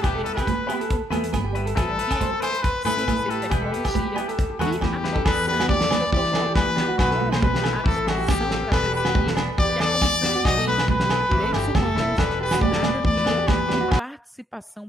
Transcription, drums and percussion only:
0.03 kick medium
0.03 cross-stick medium
0.03 closed hi-hat soft
0.03 muted conga soft
0.03 low agogo medium
0.26 closed hi-hat medium
0.37 kick medium
0.37 cross-stick medium
0.37 closed hi-hat soft
0.37 low agogo medium
0.47 kick medium
0.47 closed hi-hat soft
0.47 high conga medium
0.69 closed hi-hat soft
0.69 muted conga soft
0.69 low agogo medium
0.81 closed hi-hat soft
0.90 kick medium
0.90 closed hi-hat soft
0.90 muted conga soft
1.12 cross-stick medium
1.12 closed hi-hat soft
1.12 muted conga soft
1.12 high conga medium
1.12 low agogo medium
1.24 closed hi-hat medium
1.33 kick medium
1.33 cross-stick medium
1.33 closed hi-hat medium
1.33 high conga medium
1.33 low agogo medium
1.55 closed hi-hat soft
1.67 closed hi-hat medium
1.77 kick medium
1.77 cross-stick medium
1.77 closed hi-hat soft
1.77 muted conga soft
1.77 low agogo medium
1.99 closed hi-hat medium
2.11 kick medium
2.11 cross-stick medium
2.11 closed hi-hat medium
2.11 low agogo medium
2.21 kick medium
2.21 closed hi-hat medium
2.21 high conga medium
2.42 cross-stick medium
2.42 closed hi-hat medium
2.42 muted conga soft
2.42 low agogo medium
2.55 closed hi-hat medium
2.64 kick medium
2.64 closed hi-hat soft
2.64 muted conga soft
2.86 cross-stick medium
2.86 closed hi-hat soft
2.86 muted conga soft
2.86 high conga medium
2.86 low agogo medium
2.98 closed hi-hat soft
3.08 kick medium
3.08 cross-stick medium
3.08 closed hi-hat soft
3.08 high conga medium
3.08 low agogo medium
3.30 closed hi-hat soft
3.42 closed hi-hat soft
3.51 kick medium
3.51 cross-stick medium
3.51 closed hi-hat soft
3.51 muted conga soft
3.51 low agogo medium
3.74 closed hi-hat medium
3.85 kick medium
3.85 cross-stick medium
3.85 closed hi-hat medium
3.85 low agogo medium
3.95 kick medium
3.95 closed hi-hat soft
3.95 high conga medium
4.16 closed hi-hat soft
4.16 muted conga soft
4.16 low agogo medium
4.29 closed hi-hat soft
4.39 kick medium
4.39 closed hi-hat soft
4.39 muted conga soft
4.59 cross-stick medium
4.59 closed hi-hat soft
4.59 muted conga soft
4.59 high conga medium
4.59 low conga medium
4.59 low agogo medium
4.72 closed hi-hat soft
4.81 kick medium
4.81 snare soft
4.81 high conga medium
4.81 low agogo medium
5.05 snare medium
5.16 kick medium
5.26 kick medium
5.26 snare medium
5.26 low agogo medium
5.60 snare medium
5.60 low agogo medium
5.69 kick medium
5.69 high conga medium
5.81 snare medium
5.91 snare medium
5.91 muted conga soft
5.91 high conga medium
5.91 low agogo medium
6.12 kick loud
6.12 muted conga soft
6.24 snare soft
6.34 snare medium
6.34 low agogo medium
6.55 kick loud
6.55 snare medium
6.55 high conga medium
6.55 low agogo medium
6.77 snare medium
6.99 kick loud
6.99 snare medium
6.99 muted conga soft
6.99 low agogo medium
7.11 snare soft
7.21 high conga medium
7.32 snare medium
7.32 low agogo medium
7.42 kick loud
7.42 high conga medium
7.55 snare medium
7.64 snare medium
7.64 muted conga soft
7.64 low agogo medium
7.86 kick loud
7.86 muted conga soft
8.07 snare medium
8.07 muted conga soft
8.07 low agogo medium
8.28 kick loud
8.28 snare medium
8.28 high conga medium
8.28 low agogo medium
8.51 snare medium
8.72 kick medium
8.72 snare medium
8.72 muted conga soft
8.72 low agogo medium
8.83 snare soft
9.05 snare medium
9.05 low agogo medium
9.15 kick loud
9.15 high conga medium
9.27 snare medium
9.37 snare medium
9.37 muted conga soft
9.37 low agogo medium
9.58 kick loud
9.58 muted conga soft
9.80 snare medium
9.80 low agogo medium
10.01 kick loud
10.01 snare medium
10.01 high conga medium
10.01 low agogo medium
10.23 snare medium
10.45 kick loud
10.45 snare medium
10.45 muted conga soft
10.45 low agogo medium
10.67 high conga medium
10.78 snare medium
10.78 low agogo medium
10.88 kick medium
10.88 high conga medium
11.00 snare medium
11.09 snare medium
11.09 muted conga soft
11.09 low agogo medium
11.31 kick loud
11.31 muted conga soft
11.53 snare medium
11.53 muted conga soft
11.53 low agogo medium
11.75 kick loud
11.75 snare medium
11.75 high conga medium
11.75 low agogo medium
11.97 snare medium
12.18 kick medium
12.18 snare medium
12.18 muted conga soft
12.18 low agogo medium
12.30 snare soft
12.51 snare medium
12.51 low agogo medium
12.61 kick medium
12.61 high conga loud
12.73 snare medium
12.83 snare medium
12.83 muted conga soft
12.83 high conga medium
12.83 low agogo medium
13.05 kick loud
13.05 muted conga soft
13.17 snare soft
13.26 snare medium
13.26 muted conga soft
13.26 low agogo medium
13.48 kick loud
13.48 snare medium
13.48 high conga medium
13.48 low agogo medium
13.70 snare medium
13.91 kick loud
13.91 snare medium
13.91 muted conga soft
13.91 low agogo medium

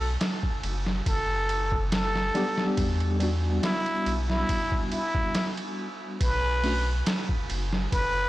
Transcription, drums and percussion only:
0.21 snare loud
0.21 ride medium
0.43 kick medium
0.63 ride medium
0.86 snare soft
1.06 kick loud
1.06 ride medium
1.49 ride medium
1.72 kick medium
1.92 snare loud
1.92 ride medium
2.16 snare medium
2.35 snare soft
2.35 ride medium
2.58 snare medium
2.77 kick loud
2.77 ride medium
3.00 ride soft
3.20 ride medium
3.63 snare loud
3.63 ride medium
3.86 ride soft
4.06 ride medium
4.30 snare soft
4.49 kick loud
4.49 ride medium
4.72 kick medium
4.92 ride medium
5.15 kick loud
5.35 snare loud
5.35 ride medium
5.57 ride soft
6.21 kick loud
6.21 ride medium
6.64 open hi-hat medium
7.06 snare loud
7.06 ride medium
7.29 kick medium
7.50 ride medium
7.73 snare soft
7.92 kick loud
7.92 ride medium

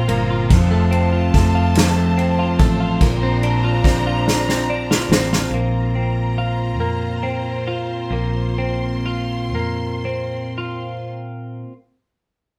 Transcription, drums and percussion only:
0.09 ride medium
0.50 kick loud
0.50 ride medium
0.92 ride soft
1.34 kick medium
1.34 snare soft
1.34 ride medium
1.75 snare loud
1.75 ride medium
2.19 ride soft
2.59 kick loud
2.59 ride medium
3.01 kick loud
3.01 ride medium
3.43 ride soft
3.84 kick medium
3.84 snare soft
3.84 ride medium
4.28 snare medium
4.49 snare medium
4.91 snare medium
5.12 snare loud
5.33 snare medium

